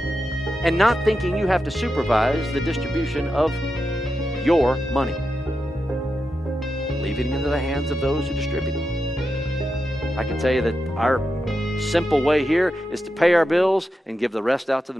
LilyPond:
<<
  \new Staff \with { instrumentName = "Lead electric guitar" } { \time 4/4 \key aes \major \tempo 4 = 105 ees''2. aes'8 aes'8 | bes'4. r8 bes'8 c''8 des''8 c''8~ | c''4 r2 r8 c''8 | des''4. des''4. des''4 |
c''2. r4 | aes'1 | }
  \new Staff \with { instrumentName = "Upright piano" } { \time 4/4 \key aes \major << { r1 | r1 | r1 | r1 |
r2. bes''8 ees''8 | r1 | } \\ { <c' ees' aes' c''>8 r16 <c' ees' aes' bes'>8 r16 <c' ees' aes' ees''>8 r16 <c' ees' aes' ees''>8. r16 <c' ees' aes' c''>8 r16 | <des' f' bes' des''>8 r16 <des' f' bes' des''>8 r16 <des' f' bes' des''>8 r16 <des' f' bes' des''>8. r16 <des' f' bes' des''>8 r16 | <c' ees' aes' c''>8 r16 <c' ees' aes' ees''>8 r16 <c' ees' aes' bes'>8 r16 <c' ees' aes' c''>8. r16 <c' ees' aes' c''>8 r16 | <des' fes' aes' des''>8 r16 <des' fes' aes' bes'>8 r16 <des' fes' aes' des''>8 r16 <des' fes' aes' des''>8. r16 <des' fes' aes' bes'>8 r16 |
<c' ees' aes' c''>8 r16 <c' ees' aes' ees''>8 r16 <c' ees' aes' c''>8 <bes ees' g' bes'>16 <bes ees' g' c''>8. r16 <bes ees' g' des''>8 r16 | <c' ees' aes' c''>1 | } >> }
  \new Staff \with { instrumentName = "Upright piano" } { \clef bass \time 4/4 \key aes \major c4. r2 r8 | bes,4. r2 r8 | c4. r2 r8 | des4. r2 r8 |
c4. r8 ees4. r8 | aes,,1 | }
  \new Staff \with { instrumentName = "Fingered electric bass" } { \clef bass \time 4/4 \key aes \major c,8 c,8 c,8 des,8 c,8 c,8 ees,8 aes,,8 | bes,,8 bes,,8 bes,,8 c,8 bes,,8 bes,,8 c,8 bes,,8 | c,8 c,8 c,8 des,8 c,8 c,8 ees,8 c,8 | des,8 des,8 des,8 ees,8 des,8 des,8 ees,8 bes,,8 |
c,8 c,8 c,8 des,8 ees,8 ees,8 f,8 g,,8 | aes,,1 | }
>>